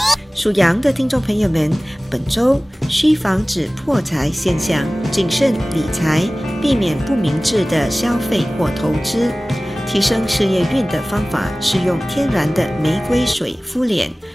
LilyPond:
<<
  \new Staff \with { instrumentName = "Clean electric guitar" } { \time 4/4 \key d \dorian \tempo 4 = 108 r1 | r1 | <c f a d'>8 <f a d'>8 <c f a d'>8 <f a d'>8 <c f a d'>8 <f a d'>8 <c f a d'>8 <f a d'>8 | <c f a d'>8 <f a d'>8 <c f a d'>8 <f a d'>8 <c f a d'>8 <f a d'>8 <c f a d'>8 <f a d'>8 |
<c f aes c' g'>8 <aes c' g'>8 <c f aes c' g'>8 <aes c' g'>8 <f aes c' g'>8 <aes c' g'>8 <c f aes c' g'>8 <aes c' g'>8 | <c f aes c' g'>8 <aes c' g'>8 <c f aes c' g'>8 <aes c' g'>8 <f aes c' g'>8 <aes c' g'>8 <c f aes c' g'>8 <aes c' g'>8 | }
  \new Staff \with { instrumentName = "Clean electric guitar" } { \clef bass \time 4/4 \key d \dorian r1 | r1 | c8 f8 a8 d'8 f8 a8 f8 d'8 | c8 f8 a8 d'8 f8 a8 f8 d'8 |
c8 aes8 c'8 g'8 f8 c'8 aes8 g'8 | c8 aes8 c'8 g'8 f8 c'8 aes8 g'8 | }
  \new Staff \with { instrumentName = "Picked electric bass" } { \clef bass \time 4/4 \key d \dorian c,4 c,8 b,,8 c,8 c,8 c,8 c,8 | c,4 c,8 b,,8 c,8 c,8 c,8 c,8 | c,4 c,8 b,,8 c,8 c,8 c,8 c,8 | c,4 c,8 b,,8 c,8 c,8 c,8 c,8 |
c,4 c,8 b,,8 c,8 c,8 c,8 c,8 | c,4 c,8 b,,8 c,8 c,8 c,8 c,8 | }
  \new DrumStaff \with { instrumentName = "Drums" } \drummode { \time 4/4 hh8 hh8 <hh sn>8 hh8 <hh bd>8 <hh bd>8 <hh sn>8 hho8 | <hh bd>8 <hh bd>8 <hh sn>8 hh8 <hh bd>8 hh8 <hh sn>8 <hh bd>8 | <hh bd>8 hh8 <hh sn>8 hh8 <hh bd>8 <hh bd sn>8 <hh sn>8 hho8 | <hh bd>8 <hh bd>8 <hh sn>8 hh8 <hh bd>8 hh8 <hh sn>8 <hho bd>8 |
<hh bd>8 hh8 <hh sn>8 hh8 <hh bd>8 <hh bd>8 <hh sn>8 hho8 | <hh bd>8 <hh bd>8 <hh sn>8 hh8 <bd sn>16 sn16 tommh16 tommh16 r8 tomfh16 tomfh16 | }
>>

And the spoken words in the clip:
属羊的听众朋友们，本周需防止破财现象，谨慎理财，避免不明智的消费或投资。提升事业运的方法是用天然的玫瑰水敷脸